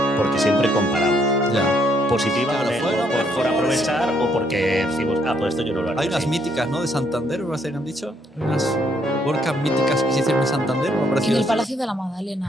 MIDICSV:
0, 0, Header, 1, 7, 480
1, 0, Start_track
1, 0, Key_signature, -4, "major"
1, 0, Tempo, 609137
1, 750, Time_signature, 4, 2, 24, 8
1, 4118, Tempo, 636943
1, 6518, Tempo, 614125
1, 9044, End_track
2, 0, Start_track
2, 0, Title_t, "Trumpet section"
2, 0, Program_c, 0, 61
2, 0, Note_on_c, 0, 73, 127
2, 244, Note_off_c, 0, 73, 0
2, 273, Note_on_c, 0, 75, 127
2, 495, Note_off_c, 0, 75, 0
2, 504, Note_on_c, 0, 73, 127
2, 729, Note_off_c, 0, 73, 0
2, 747, Note_on_c, 0, 77, 126
2, 1082, Note_off_c, 0, 77, 0
2, 1106, Note_on_c, 0, 77, 127
2, 1161, Note_off_c, 0, 77, 0
2, 1224, Note_on_c, 0, 73, 127
2, 1674, Note_off_c, 0, 73, 0
2, 1709, Note_on_c, 0, 73, 127
2, 1932, Note_off_c, 0, 73, 0
2, 1955, Note_on_c, 0, 68, 115
2, 2176, Note_off_c, 0, 68, 0
2, 2193, Note_on_c, 0, 68, 116
2, 2415, Note_off_c, 0, 68, 0
2, 2433, Note_on_c, 0, 73, 121
2, 2543, Note_off_c, 0, 73, 0
2, 2555, Note_on_c, 0, 73, 109
2, 2663, Note_off_c, 0, 73, 0
2, 2667, Note_on_c, 0, 75, 114
2, 3002, Note_off_c, 0, 75, 0
2, 3029, Note_on_c, 0, 75, 120
2, 3083, Note_off_c, 0, 75, 0
2, 3148, Note_on_c, 0, 70, 116
2, 3501, Note_off_c, 0, 70, 0
2, 3635, Note_on_c, 0, 70, 110
2, 4087, Note_off_c, 0, 70, 0
2, 4114, Note_on_c, 0, 67, 94
2, 4334, Note_off_c, 0, 67, 0
2, 4353, Note_on_c, 0, 67, 77
2, 4407, Note_off_c, 0, 67, 0
2, 4474, Note_on_c, 0, 70, 86
2, 4584, Note_off_c, 0, 70, 0
2, 4599, Note_on_c, 0, 70, 99
2, 6249, Note_off_c, 0, 70, 0
2, 6519, Note_on_c, 0, 72, 106
2, 6974, Note_off_c, 0, 72, 0
2, 6999, Note_on_c, 0, 73, 103
2, 7109, Note_off_c, 0, 73, 0
2, 7243, Note_on_c, 0, 72, 114
2, 7297, Note_off_c, 0, 72, 0
2, 7367, Note_on_c, 0, 68, 102
2, 7477, Note_off_c, 0, 68, 0
2, 7479, Note_on_c, 0, 72, 122
2, 7931, Note_off_c, 0, 72, 0
2, 7959, Note_on_c, 0, 72, 108
2, 8184, Note_off_c, 0, 72, 0
2, 8209, Note_on_c, 0, 68, 109
2, 8261, Note_off_c, 0, 68, 0
2, 8324, Note_on_c, 0, 72, 105
2, 8434, Note_off_c, 0, 72, 0
2, 8438, Note_on_c, 0, 68, 102
2, 8886, Note_off_c, 0, 68, 0
2, 8919, Note_on_c, 0, 68, 127
2, 9044, Note_off_c, 0, 68, 0
2, 9044, End_track
3, 0, Start_track
3, 0, Title_t, "French horn section"
3, 0, Program_c, 1, 60
3, 0, Note_on_c, 1, 61, 113
3, 247, Note_off_c, 1, 61, 0
3, 286, Note_on_c, 1, 63, 119
3, 502, Note_off_c, 1, 63, 0
3, 519, Note_on_c, 1, 61, 106
3, 737, Note_off_c, 1, 61, 0
3, 757, Note_on_c, 1, 65, 118
3, 1087, Note_off_c, 1, 65, 0
3, 1107, Note_on_c, 1, 65, 107
3, 1162, Note_off_c, 1, 65, 0
3, 1217, Note_on_c, 1, 61, 124
3, 1671, Note_off_c, 1, 61, 0
3, 1718, Note_on_c, 1, 61, 107
3, 1823, Note_off_c, 1, 61, 0
3, 1957, Note_on_c, 1, 56, 103
3, 2064, Note_off_c, 1, 56, 0
3, 2207, Note_on_c, 1, 56, 95
3, 2311, Note_off_c, 1, 56, 0
3, 2435, Note_on_c, 1, 61, 112
3, 2542, Note_off_c, 1, 61, 0
3, 2551, Note_on_c, 1, 61, 83
3, 2661, Note_off_c, 1, 61, 0
3, 2669, Note_on_c, 1, 63, 112
3, 3003, Note_off_c, 1, 63, 0
3, 3034, Note_on_c, 1, 63, 94
3, 3143, Note_off_c, 1, 63, 0
3, 3157, Note_on_c, 1, 58, 98
3, 3605, Note_off_c, 1, 58, 0
3, 3645, Note_on_c, 1, 58, 88
3, 4091, Note_off_c, 1, 58, 0
3, 4123, Note_on_c, 1, 55, 80
3, 4346, Note_off_c, 1, 55, 0
3, 4355, Note_on_c, 1, 55, 70
3, 4408, Note_off_c, 1, 55, 0
3, 4469, Note_on_c, 1, 58, 66
3, 4524, Note_off_c, 1, 58, 0
3, 4595, Note_on_c, 1, 58, 90
3, 6247, Note_off_c, 1, 58, 0
3, 6517, Note_on_c, 1, 60, 109
3, 6972, Note_off_c, 1, 60, 0
3, 7003, Note_on_c, 1, 61, 115
3, 7227, Note_off_c, 1, 61, 0
3, 7237, Note_on_c, 1, 60, 100
3, 7352, Note_off_c, 1, 60, 0
3, 7353, Note_on_c, 1, 56, 100
3, 7409, Note_off_c, 1, 56, 0
3, 7475, Note_on_c, 1, 60, 114
3, 7928, Note_off_c, 1, 60, 0
3, 7952, Note_on_c, 1, 60, 105
3, 8063, Note_off_c, 1, 60, 0
3, 8204, Note_on_c, 1, 56, 89
3, 8314, Note_off_c, 1, 56, 0
3, 8317, Note_on_c, 1, 60, 93
3, 8372, Note_off_c, 1, 60, 0
3, 8433, Note_on_c, 1, 56, 99
3, 8884, Note_off_c, 1, 56, 0
3, 8909, Note_on_c, 1, 56, 122
3, 9044, Note_off_c, 1, 56, 0
3, 9044, End_track
4, 0, Start_track
4, 0, Title_t, "Trombone section"
4, 0, Program_c, 2, 61
4, 0, Note_on_c, 2, 49, 121
4, 0, Note_on_c, 2, 56, 103
4, 715, Note_off_c, 2, 49, 0
4, 716, Note_off_c, 2, 56, 0
4, 739, Note_on_c, 2, 49, 96
4, 740, Note_on_c, 2, 56, 108
4, 1192, Note_off_c, 2, 49, 0
4, 1192, Note_off_c, 2, 56, 0
4, 1225, Note_on_c, 2, 49, 107
4, 1228, Note_on_c, 2, 56, 97
4, 1675, Note_off_c, 2, 49, 0
4, 1676, Note_off_c, 2, 56, 0
4, 1708, Note_on_c, 2, 49, 96
4, 1712, Note_on_c, 2, 56, 97
4, 2158, Note_off_c, 2, 49, 0
4, 2159, Note_off_c, 2, 56, 0
4, 2193, Note_on_c, 2, 49, 93
4, 2195, Note_on_c, 2, 56, 83
4, 2415, Note_off_c, 2, 49, 0
4, 2426, Note_on_c, 2, 48, 91
4, 2640, Note_off_c, 2, 56, 0
4, 2662, Note_on_c, 2, 55, 90
4, 2664, Note_on_c, 2, 46, 90
4, 2667, Note_off_c, 2, 48, 0
4, 3124, Note_off_c, 2, 46, 0
4, 3124, Note_off_c, 2, 55, 0
4, 3134, Note_on_c, 2, 46, 83
4, 3134, Note_on_c, 2, 55, 80
4, 3593, Note_off_c, 2, 46, 0
4, 3594, Note_off_c, 2, 55, 0
4, 3619, Note_on_c, 2, 46, 75
4, 3619, Note_on_c, 2, 55, 80
4, 4078, Note_off_c, 2, 46, 0
4, 4079, Note_off_c, 2, 55, 0
4, 4114, Note_on_c, 2, 46, 69
4, 4119, Note_on_c, 2, 55, 64
4, 4560, Note_off_c, 2, 46, 0
4, 4562, Note_off_c, 2, 55, 0
4, 4579, Note_on_c, 2, 55, 70
4, 4582, Note_on_c, 2, 46, 71
4, 6239, Note_off_c, 2, 55, 0
4, 6240, Note_off_c, 2, 46, 0
4, 6506, Note_on_c, 2, 48, 105
4, 6967, Note_off_c, 2, 48, 0
4, 6994, Note_on_c, 2, 49, 107
4, 7105, Note_off_c, 2, 49, 0
4, 7229, Note_on_c, 2, 48, 102
4, 7348, Note_off_c, 2, 48, 0
4, 7359, Note_on_c, 2, 44, 87
4, 7471, Note_on_c, 2, 48, 106
4, 7473, Note_off_c, 2, 44, 0
4, 7950, Note_off_c, 2, 48, 0
4, 7960, Note_on_c, 2, 48, 101
4, 8068, Note_off_c, 2, 48, 0
4, 8204, Note_on_c, 2, 44, 91
4, 8314, Note_off_c, 2, 44, 0
4, 8319, Note_on_c, 2, 48, 86
4, 8373, Note_off_c, 2, 48, 0
4, 8447, Note_on_c, 2, 44, 100
4, 8891, Note_off_c, 2, 44, 0
4, 8923, Note_on_c, 2, 44, 107
4, 9044, Note_off_c, 2, 44, 0
4, 9044, End_track
5, 0, Start_track
5, 0, Title_t, "Timpani"
5, 0, Program_c, 3, 47
5, 6517, Note_on_c, 3, 44, 116
5, 7213, Note_off_c, 3, 44, 0
5, 9044, End_track
6, 0, Start_track
6, 0, Title_t, "Tuba"
6, 0, Program_c, 4, 58
6, 0, Note_on_c, 4, 37, 116
6, 2059, Note_off_c, 4, 37, 0
6, 2193, Note_on_c, 4, 41, 98
6, 2672, Note_on_c, 4, 39, 108
6, 2684, Note_off_c, 4, 41, 0
6, 6277, Note_off_c, 4, 39, 0
6, 6520, Note_on_c, 4, 36, 117
6, 6974, Note_off_c, 4, 36, 0
6, 7005, Note_on_c, 4, 37, 102
6, 7113, Note_off_c, 4, 37, 0
6, 7244, Note_on_c, 4, 36, 115
6, 7298, Note_off_c, 4, 36, 0
6, 7359, Note_on_c, 4, 32, 84
6, 7414, Note_off_c, 4, 32, 0
6, 7480, Note_on_c, 4, 36, 121
6, 7931, Note_off_c, 4, 36, 0
6, 7962, Note_on_c, 4, 36, 127
6, 8185, Note_off_c, 4, 36, 0
6, 8201, Note_on_c, 4, 32, 106
6, 8313, Note_off_c, 4, 32, 0
6, 8325, Note_on_c, 4, 36, 97
6, 8378, Note_off_c, 4, 36, 0
6, 8441, Note_on_c, 4, 32, 121
6, 8888, Note_off_c, 4, 32, 0
6, 8923, Note_on_c, 4, 32, 108
6, 9044, Note_off_c, 4, 32, 0
6, 9044, End_track
7, 0, Start_track
7, 0, Title_t, "Tam-tam"
7, 6516, Note_on_c, 9, 52, 67
7, 6594, Note_off_c, 9, 52, 0
7, 9044, End_track
0, 0, End_of_file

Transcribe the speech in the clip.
Porque siempre comparamos. Ya. Positiva Claro, o, o por, por aprovechar o porque decimos, ah, pues esto yo no lo haré. Hay unas míticas, ¿no? De Santander, me parece que han dicho. Hay unas WordCamp míticas que se hicieron en Santander, me ha En parecido. el Palacio de la Magdalena.